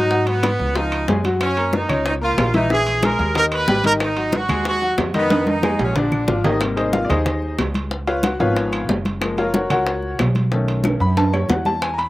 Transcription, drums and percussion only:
0.11 high bongo, high conga
0.27 high bongo, high conga, high timbale
0.43 high bongo, high conga, high timbale, low timbale, claves
0.60 high conga
0.75 high bongo, high conga, high timbale
0.92 high bongo, high conga, high timbale, claves
1.08 high bongo, low bongo, high conga, low timbale
1.24 high bongo, high conga, high timbale
1.41 high bongo, high conga, high timbale, claves
1.57 high conga, high timbale
1.73 high bongo, high conga, low timbale
1.89 high conga, low conga, high timbale, claves
2.06 high bongo, high conga, high timbale
2.22 high conga
2.38 high bongo, low bongo, high timbale, low timbale, claves
2.54 high conga, high timbale
2.70 high bongo, high conga
2.87 high bongo, high conga, high timbale
3.03 high bongo, high conga, high timbale, low timbale, claves
3.19 high conga
3.35 high bongo, high conga, high timbale
3.51 high bongo, high conga, high timbale, claves
3.68 high bongo, low bongo, high conga, low timbale
3.84 high bongo, high conga, high timbale
4.00 high bongo, high conga, high timbale, claves
4.17 high conga, high timbale
4.32 high bongo, high conga, low timbale
4.49 high conga, low conga, high timbale, claves
4.65 high bongo, high conga, high timbale
4.82 high conga
4.98 high bongo, low bongo, high conga, high timbale, low timbale, claves
5.14 high conga, high timbale
5.30 high bongo, high conga, high timbale
5.47 high bongo, high conga, high timbale
5.63 high bongo, high conga, low timbale, claves
5.79 low timbale
5.96 high bongo, low conga, low timbale
6.12 high bongo, low conga, claves
6.28 high bongo, low bongo, low conga
6.44 high bongo, low conga, low timbale
6.61 high bongo, high conga, high timbale, claves
6.77 high conga, high timbale
6.93 high bongo, high conga, low timbale
7.10 high conga, low conga, high timbale, claves
7.26 high bongo, high conga, low conga, high timbale
7.42 high conga
7.58 high bongo, low bongo, high conga, high timbale, low timbale, claves
7.74 high conga, high timbale
7.91 high bongo, high conga
8.07 high bongo, high conga, high timbale
8.23 high bongo, high conga, high timbale, low timbale, claves
8.40 high conga
8.56 high bongo, high conga, high timbale
8.72 high bongo, high conga, high timbale, claves
8.89 high bongo, low bongo, high conga, low timbale
9.05 high bongo, high conga, high timbale
9.21 high bongo, high conga, high timbale, claves
9.37 high conga, high timbale
9.54 high bongo, high conga, low timbale
9.70 high conga, low conga, high timbale, claves
9.86 high bongo, high conga, high timbale
10.02 high conga
10.19 high bongo, low bongo, high conga, high timbale, low timbale, claves
10.35 high conga, high timbale
10.52 high bongo
10.68 high bongo, high conga, high timbale
10.84 high bongo, high conga, high timbale, claves
11.00 high conga
11.17 high bongo, high conga, high timbale
11.33 high bongo, high conga, low timbale, claves
11.49 high bongo, low bongo, high conga, low timbale
11.65 high bongo, high conga, low timbale
11.82 high bongo, high conga, high timbale, claves
11.98 high conga, high timbale

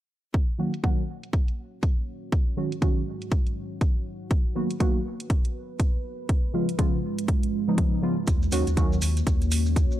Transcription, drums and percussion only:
0.34 kick, closed hi-hat
0.74 closed hi-hat
0.84 kick, closed hi-hat
1.23 closed hi-hat
1.33 kick, closed hi-hat
1.48 closed hi-hat
1.83 kick, closed hi-hat
2.32 kick, closed hi-hat
2.72 closed hi-hat
2.82 kick, closed hi-hat
3.22 closed hi-hat
3.32 kick, closed hi-hat
3.47 closed hi-hat
3.81 kick, closed hi-hat
4.31 kick, closed hi-hat
4.71 closed hi-hat
4.80 kick, closed hi-hat
5.20 closed hi-hat
5.30 kick, closed hi-hat
5.45 closed hi-hat
5.80 kick, closed hi-hat
6.29 kick, closed hi-hat
6.69 closed hi-hat
6.79 kick, closed hi-hat
7.19 closed hi-hat
7.28 kick, closed hi-hat
7.43 closed hi-hat
7.78 kick, closed hi-hat
8.27 kick, closed hi-hat, maracas
8.42 maracas
8.52 open hi-hat, maracas
8.67 closed hi-hat, maracas
8.77 kick, closed hi-hat, maracas
8.93 maracas
9.02 open hi-hat, maracas
9.17 closed hi-hat, maracas
9.27 kick, closed hi-hat, maracas
9.41 closed hi-hat, maracas
9.51 open hi-hat, maracas
9.66 maracas
9.76 kick, closed hi-hat, maracas
9.91 maracas

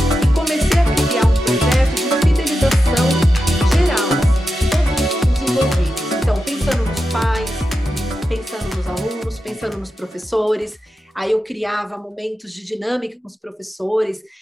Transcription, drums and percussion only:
0.11 maracas, shaker
0.22 kick, closed hi-hat, shaker, maracas
0.36 closed hi-hat, maracas
0.47 open hi-hat, ride, maracas, shaker
0.61 maracas, shaker
0.72 kick, clap, closed hi-hat, maracas, shaker
0.86 shaker, maracas
0.97 open hi-hat, ride, shaker, maracas
1.11 closed hi-hat, maracas, shaker
1.22 kick, closed hi-hat, maracas, shaker
1.36 closed hi-hat, maracas
1.47 open hi-hat, ride, maracas, shaker
1.61 shaker, maracas
1.72 kick, clap, closed hi-hat, shaker, maracas
1.85 closed hi-hat, shaker, maracas
1.97 open hi-hat, ride, maracas, shaker
2.11 shaker, maracas
2.22 kick, closed hi-hat, shaker, maracas
2.35 closed hi-hat, maracas, shaker
2.47 open hi-hat, ride, maracas, shaker
2.61 maracas, shaker
2.72 kick, clap, closed hi-hat, shaker, maracas
2.86 closed hi-hat, maracas, shaker
2.97 open hi-hat, ride, shaker, maracas
3.11 closed hi-hat, maracas, shaker
3.22 kick, closed hi-hat, maracas, shaker
3.36 clap, closed hi-hat, maracas
3.47 open hi-hat, ride, shaker, maracas
3.61 kick, maracas, shaker
3.72 kick, clap, closed hi-hat, shaker, maracas
3.86 closed hi-hat, shaker, maracas
3.97 open hi-hat, ride, maracas, shaker
4.11 closed hi-hat, maracas, shaker
4.22 kick, closed hi-hat, maracas, shaker
4.36 closed hi-hat, maracas
4.47 open hi-hat, ride, shaker, maracas
4.61 maracas, shaker
4.72 kick, clap, closed hi-hat, maracas, shaker
4.86 maracas, shaker
4.97 open hi-hat, ride, maracas, shaker
5.11 closed hi-hat, maracas, shaker
5.22 kick, closed hi-hat, maracas, shaker
5.36 closed hi-hat, maracas
5.47 open hi-hat, ride, maracas, shaker
5.61 shaker, maracas
5.72 kick, clap, closed hi-hat, maracas, shaker
5.86 closed hi-hat, shaker, maracas
5.96 open hi-hat, ride, maracas, shaker
6.11 maracas, shaker
6.22 kick, closed hi-hat, shaker, maracas
6.36 closed hi-hat, maracas
6.47 open hi-hat, ride, shaker, maracas
6.61 maracas, shaker
6.72 kick, clap, closed hi-hat, maracas, shaker
6.86 maracas, shaker
6.97 open hi-hat, ride, maracas, shaker
7.11 closed hi-hat, maracas, shaker
7.22 kick, closed hi-hat, maracas, shaker
7.36 clap, closed hi-hat, maracas
7.47 open hi-hat, ride, maracas, shaker
7.60 kick, maracas, shaker
7.71 kick, clap, closed hi-hat, maracas, shaker
7.85 closed hi-hat, maracas, shaker
7.96 open hi-hat, ride, maracas, shaker
8.10 maracas, shaker
8.22 kick, closed hi-hat, maracas, shaker
8.35 closed hi-hat, maracas
8.47 open hi-hat, ride, maracas, shaker
8.60 maracas, shaker
8.72 kick, clap, closed hi-hat, maracas, shaker
8.86 maracas, shaker
8.97 open hi-hat, ride, maracas, shaker
9.11 closed hi-hat, maracas, shaker
9.21 kick, closed hi-hat, maracas, shaker
9.36 closed hi-hat, maracas
9.47 open hi-hat, ride, maracas, shaker
9.60 maracas, shaker
9.72 kick, clap, closed hi-hat, maracas, shaker
9.86 closed hi-hat, maracas, shaker
9.97 open hi-hat, ride, maracas, shaker
10.11 maracas, shaker
10.21 kick, closed hi-hat, maracas, shaker
10.35 closed hi-hat, maracas
10.47 open hi-hat, ride, maracas, shaker
10.61 closed hi-hat, maracas, shaker
10.72 kick, clap, closed hi-hat, shaker, maracas
10.86 closed hi-hat, maracas, shaker
10.96 open hi-hat, ride, maracas, shaker
11.11 closed hi-hat, maracas, shaker
11.22 kick, closed hi-hat, maracas, shaker
11.36 clap, closed hi-hat, maracas, shaker
11.46 open hi-hat, ride, maracas, shaker
11.61 kick, closed hi-hat, maracas, shaker
11.72 kick, clap, closed hi-hat, maracas, shaker
11.86 closed hi-hat, shaker, maracas
11.97 open hi-hat, ride, shaker, maracas
12.10 closed hi-hat, maracas, shaker

